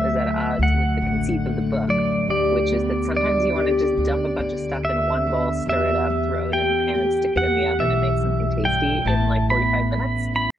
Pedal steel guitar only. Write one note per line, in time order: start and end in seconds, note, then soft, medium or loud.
0.00 0.62 E5 medium
0.63 1.84 F#5 medium
1.90 2.27 D5 medium
2.30 3.10 D5 medium
3.17 4.80 D5 medium
4.85 5.68 E5 medium
5.69 6.49 E5 medium
6.53 7.37 G5 medium
7.37 7.80 F#5 medium
7.80 8.66 E5 medium
8.65 9.08 G5 medium
9.08 9.46 A5 medium
9.50 10.35 B5 medium
10.36 10.51 B5 medium